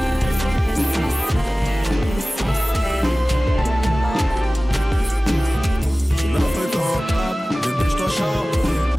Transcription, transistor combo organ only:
0.00 0.20 G4 medium
0.22 1.31 G4 medium
2.48 3.06 E5 loud
3.04 3.61 C5 loud
3.58 3.84 A4 medium
3.85 4.44 A4 loud
4.40 4.54 G4 medium
4.69 5.78 G4 medium
6.42 6.98 C5 medium
6.98 7.55 E5 loud
7.55 8.11 D5 loud
8.10 8.38 C5 medium
8.41 8.67 C5 medium
8.68 8.95 D5 medium

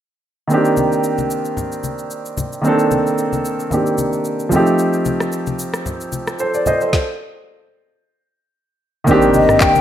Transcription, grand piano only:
0.47 2.59 D#3 medium
0.47 2.60 A#3 medium
0.47 2.61 C4 medium
0.52 2.62 D4 medium
0.52 2.62 G4 medium
2.61 3.68 D#3 medium
2.61 3.69 A#3 medium
2.61 3.70 C4 medium
2.66 3.70 D4 medium
2.66 3.71 A4 medium
3.70 4.51 D#3 medium
3.70 4.52 A#3 medium
3.70 4.51 C4 soft
3.70 4.53 D4 soft
3.70 4.53 G4 medium
4.49 6.61 F3 medium
4.49 6.62 A3 medium
4.49 6.63 C4 medium
4.54 6.63 D#4 medium
4.54 6.64 G4 medium
6.40 6.54 A4 medium
6.40 6.54 C5 medium
6.55 6.66 D5 medium
6.67 6.80 C5 medium
6.67 6.81 D#5 medium
6.82 7.07 A4 medium
6.82 7.07 C5 medium
9.04 9.80 D#3 medium
9.04 9.80 A#3 medium
9.04 9.80 C4 medium
9.09 9.80 D4 medium
9.09 9.80 G4 medium

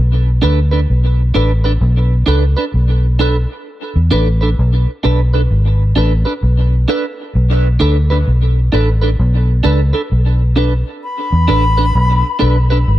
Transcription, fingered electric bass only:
0.00 0.40 B1 loud
0.43 0.85 D2 medium
0.90 1.32 B1 medium
1.36 1.78 A1 medium
1.81 2.23 B1 loud
2.28 2.54 C#2 medium
2.74 3.45 B1 loud
3.96 4.11 E2 medium
4.12 4.54 A1 loud
4.59 4.85 B1 loud
5.05 5.47 B1 loud
5.51 5.92 G#1 loud
5.97 6.23 A1 medium
6.43 6.85 B1 medium
7.35 7.77 B1 loud
7.81 8.23 D2 medium
8.28 8.69 B1 medium
8.73 9.15 A1 medium
9.20 9.61 B1 loud
9.65 9.92 C#2 medium
10.12 10.82 B1 loud
11.32 11.47 E2 loud
11.50 11.91 A1 loud
11.95 12.22 B1 medium
12.42 12.83 B1 medium
12.88 12.99 G#1 loud

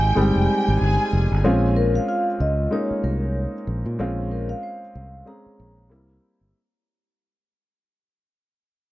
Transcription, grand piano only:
0.00 0.15 G#3 medium
0.00 0.16 C4 medium
0.00 0.16 D#4 medium
0.00 1.46 G4 medium
0.15 0.98 G3 medium
0.15 0.97 G#3 medium
0.15 0.98 C4 medium
0.15 0.98 D#4 medium
1.44 2.25 G#3 medium
1.44 2.26 C4 medium
1.44 2.26 C#4 medium
1.44 2.26 F4 medium
2.71 3.53 G#3 medium
2.71 3.53 A#3 medium
2.71 3.53 C#4 medium
2.71 3.53 D#4 medium
3.99 4.80 G#3 medium
3.99 4.81 C4 medium
3.99 4.81 C#4 medium
3.99 4.81 F4 medium
5.25 5.90 G#3 medium
5.25 5.89 C4 medium
5.25 5.90 C#4 medium
5.25 5.91 G#4 medium
5.90 6.43 G3 medium
5.90 6.43 A#3 medium
5.90 6.44 C4 medium
5.90 6.44 E4 medium

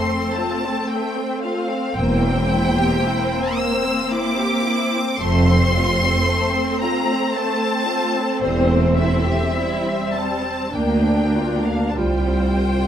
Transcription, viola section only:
0.00 1.96 A3 soft
0.00 1.96 C4 medium
1.97 5.20 A#3 medium
1.97 5.16 C4 medium
5.21 9.51 A3 medium
5.21 10.69 C4 medium
9.55 10.73 G3 medium
10.74 11.93 A#3 soft
10.74 11.93 D4 soft
11.96 12.87 G3 soft
11.96 12.87 F4 soft

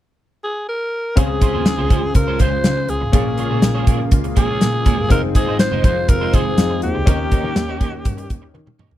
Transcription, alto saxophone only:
0.44 0.66 G#4 medium
0.69 1.19 A#4 medium
1.18 2.15 G#4 medium
2.16 2.42 A#4 medium
2.41 2.91 C5 loud
2.90 3.14 G#4 medium
3.15 4.09 G#4 medium
4.37 5.07 G#4 medium
5.12 5.22 A#4 loud
5.36 5.58 G#4 medium
5.60 5.83 C5 loud
5.85 6.11 C5 loud
6.10 6.36 A#4 loud
6.34 6.82 G#4 medium
6.83 8.51 G4 medium

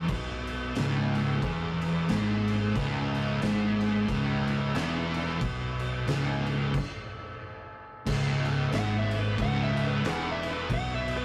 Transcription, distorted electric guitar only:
0.09 0.75 B2 loud
0.76 1.42 C#2 loud
1.42 2.08 E2 loud
2.09 2.75 G#2 loud
2.76 3.41 C#2 loud
3.42 4.08 G#2 loud
4.08 4.75 C#2 loud
4.75 5.40 E2 loud
5.41 6.06 B2 loud
6.07 6.73 C#2 loud
8.06 8.71 C#2 loud
8.73 9.37 G#2 loud
9.38 10.03 C#2 loud
10.04 10.69 E2 loud
10.70 11.25 B2 loud

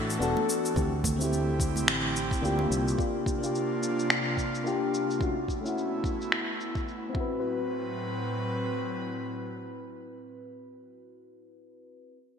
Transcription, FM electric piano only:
0.00 0.19 B3 medium
0.00 0.20 D4 medium
0.00 0.21 F#4 medium
0.00 0.23 A4 medium
0.19 0.36 B3 medium
0.19 0.36 D4 medium
0.19 0.37 F#4 medium
0.19 0.38 A4 loud
0.74 0.91 A3 medium
0.74 0.92 C4 medium
0.74 0.93 E4 medium
0.74 0.93 G4 medium
1.16 2.38 A3 medium
1.16 2.39 C4 medium
1.21 2.41 E4 medium
1.21 2.42 G4 medium
2.41 2.95 A#3 medium
2.41 2.95 D4 medium
2.41 2.96 F4 medium
2.41 2.97 G4 medium
2.97 3.37 A#3 medium
2.97 3.38 D4 medium
2.97 3.39 F4 medium
2.97 3.39 G4 medium
3.39 4.60 A#3 medium
3.39 4.62 D4 medium
3.44 4.63 F4 medium
3.44 4.64 G4 medium
4.64 4.80 A#3 medium
4.64 4.81 D4 medium
4.64 4.82 F4 medium
4.64 4.82 G4 medium
5.19 5.36 A3 medium
5.19 5.37 C#4 medium
5.19 5.37 E4 medium
5.19 5.38 F#4 medium
5.61 6.83 A3 medium
5.61 6.84 C#4 medium
5.66 6.85 E4 medium
5.66 6.86 F#4 medium
7.09 11.08 C4 medium
7.09 11.10 E4 medium
7.17 11.12 F#4 medium
7.17 11.14 B4 medium

